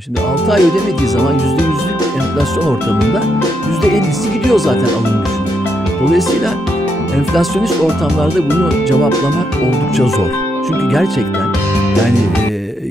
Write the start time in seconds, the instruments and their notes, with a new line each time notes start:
0.16 fingered electric bass F1, clean electric guitar F3 E4 A4, kick, closed hi-hat
0.37 fingered electric bass F1, clean electric guitar G4, closed hi-hat
0.57 clean electric guitar C4 C5, snare, closed hi-hat
0.78 fingered electric bass C2, clean electric guitar A3 E4, snare, closed hi-hat
0.98 fingered electric bass F2, clean electric guitar G4, kick, closed hi-hat
1.17 clean electric guitar C3 D4 A4, closed hi-hat
1.29 fingered electric bass F1, clean electric guitar E4
1.39 fingered electric bass F1, clean electric guitar G4, closed hi-hat
1.58 fingered electric bass E1, clean electric guitar F3 E4 C5, kick, closed hi-hat
1.79 fingered electric bass C2, clean electric guitar G4 C5, closed hi-hat
1.99 clean electric guitar C4, snare, closed hi-hat
2.20 fingered electric bass F1, clean electric guitar A3 E4 E5, snare, closed hi-hat
2.40 fingered electric bass F1, clean electric guitar G4 C5, kick, closed hi-hat
2.60 clean electric guitar C3 E4, closed hi-hat
2.81 fingered electric bass C2, clean electric guitar G4 E5, closed hi-hat
3.01 fingered electric bass D2, clean electric guitar D3 F3 C4 E4 A4, kick, closed hi-hat
3.21 fingered electric bass D2, clean electric guitar C5, closed hi-hat
3.42 clean electric guitar C4 C5, snare, closed hi-hat
3.62 fingered electric bass A1, clean electric guitar F3 D4, closed hi-hat
3.73 clean electric guitar E4
3.82 fingered electric bass D3, clean electric guitar G4 A4, kick, closed hi-hat
4.03 clean electric guitar A2 E4 A4, closed hi-hat
4.13 fingered electric bass D2
4.23 fingered electric bass B1, clean electric guitar G4, snare, closed hi-hat
4.43 fingered electric bass C2, clean electric guitar C3 G3 D4 E4 A4 C5, kick, closed hi-hat
4.64 fingered electric bass G2, clean electric guitar G4 C5, closed hi-hat
4.73 clean electric guitar A4
4.84 clean electric guitar D4, snare, closed hi-hat
5.04 fingered electric bass C2, clean electric guitar G3 E4 E5, closed hi-hat
5.25 fingered electric bass C2, clean electric guitar G4 C5, kick, snare, closed hi-hat
5.35 clean electric guitar A4
5.44 clean electric guitar G2 E4, snare, closed hi-hat
5.65 fingered electric bass C2, clean electric guitar A4 E5, closed hi-hat
5.84 fingered electric bass F2, clean electric guitar F3 D4 A4, kick, closed hi-hat
5.95 clean electric guitar E4
6.06 fingered electric bass F2, clean electric guitar G4, closed hi-hat
6.26 clean electric guitar C4 C5, snare, closed hi-hat
6.46 fingered electric bass C2, clean electric guitar A3 E4, closed hi-hat
6.66 fingered electric bass F3, clean electric guitar G4, kick, closed hi-hat
6.86 clean electric guitar C3 E4 A4, closed hi-hat
6.98 fingered electric bass F2
7.08 fingered electric bass F2, clean electric guitar G4, closed hi-hat
7.27 fingered electric bass E2, clean electric guitar F3 E4 C5, kick, closed hi-hat
7.48 fingered electric bass C2, clean electric guitar G4 C5, closed hi-hat
7.69 clean electric guitar C4, snare, closed hi-hat
7.88 fingered electric bass F2, clean electric guitar A3 E4 E5, closed hi-hat
8.09 fingered electric bass F2, clean electric guitar G4 C5, kick, closed hi-hat
8.30 clean electric guitar C3 E4, closed hi-hat
8.50 fingered electric bass D#2, clean electric guitar G4 E5, closed hi-hat
8.71 fingered electric bass D2, clean electric guitar D3 F3 C4 E4 A4, kick, closed hi-hat
8.91 fingered electric bass D2, clean electric guitar C5, closed hi-hat
9.11 clean electric guitar C4 C5, snare, closed hi-hat
9.32 fingered electric bass A1, clean electric guitar F3 E4, closed hi-hat
9.52 fingered electric bass D3, clean electric guitar G4 A4, kick, closed hi-hat
9.73 clean electric guitar A2 D4 A4, closed hi-hat
9.83 fingered electric bass D2, clean electric guitar E4
9.93 fingered electric bass D2, clean electric guitar G4, closed hi-hat
10.13 clean electric guitar C3 D4 C5
10.24 clean electric guitar E4
10.33 clean electric guitar A4 C5
10.56 clean electric guitar D4
10.73 clean electric guitar G3 E4 E5
10.93 clean electric guitar A4 C5
11.15 clean electric guitar G2 E4
11.34 clean electric guitar A4 E5
11.54 fingered electric bass G1, clean electric guitar G2 C5, kick, crash
11.75 fingered electric bass C2, clean electric guitar F4, kick, closed hi-hat
11.95 clean electric guitar G3 C4, snare, closed hi-hat
12.06 fingered electric bass G1
12.15 clean electric guitar A4, snare, closed hi-hat
12.25 fingered electric bass E2
12.35 clean electric guitar D4 G4, kick, closed hi-hat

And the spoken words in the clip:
Şimdi 6 ay ödemediği zaman %100'lük enflasyon ortamında %50'si gidiyor zaten alım gücünün. Dolayısıyla enflasyonist ortamlarda bunu cevaplamak oldukça zor. Çünkü gerçekten yani e,